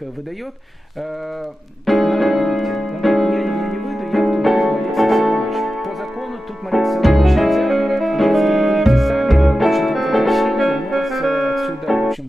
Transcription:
1.87 G#3 C#4 D#4 E4 G#4
2.20 G#3 C#4 D#4 E4 G#4
3.03 G#3 C#4 D#4 E4 G#4
4.12 G#3 C#4 D#4 E4 G#4
4.44 A3 C#4 E4 F#4 A4
4.97 A3 C#4 E4 F#4 A4
5.09 A3 C#4 E4 F#4 A4
6.72 A3 C#4 E4 F#4 A4
7.03 C#2 G#3 C#4 D#4 E4 G#4
7.24 F#4
7.35 G#3 C#4 E4 G#4 D#5
7.69 C#4
7.88 C#4
8.00 E4
8.19 E3 G#3 C#4 D#4 G#4
8.33 D#4
8.85 B1 C#4
9.28 C#2 G#3 C#4 D#4 E4 G#4
9.60 A3 C#4 E4 F#4 A4
9.94 C4
10.12 A3 C#4 E4 F#4 A4
10.25 A3 C#4 E4 F#4 A4
10.58 C#4
10.91 C#4
11.10 C4
11.23 C#4
11.87 A3 C#4 E4 F#4 A4

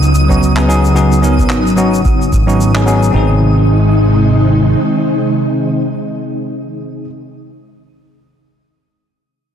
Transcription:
Already playing: C#2 C#3 F#3 B3 D#4 D#6
0.03 shaker
0.15 shaker
0.29 F#3 B3 C#4 D#4 F#4, kick, shaker
0.43 shaker
0.56 F#3 B3 C#4 D#4 G#4, clap, shaker
0.67 F#3 B3 C#4 D#4 G#4, shaker
0.85 shaker
0.95 F#3 B3 C#4 D#4 G#4, shaker
1.12 shaker
1.22 F#3 B3 C#4 D#4 A#4, shaker
1.39 kick, shaker
1.50 G#1, clap, shaker
1.67 shaker
1.76 F#3 B3 C#4 D#4 F#4, shaker
1.94 shaker
2.05 kick, shaker
2.22 shaker
2.32 G#1, kick, shaker
2.46 F#3 B3 C#4 D#4 F#4, shaker
2.61 shaker
2.74 F#3 B3 C#4 D#4 G#4, clap, shaker
2.86 F#3 B3 C#4 D#4 G#4, shaker
3.03 shaker
3.11 G#1 C3 D#3 G#3 C4 D#4
3.16 G#4

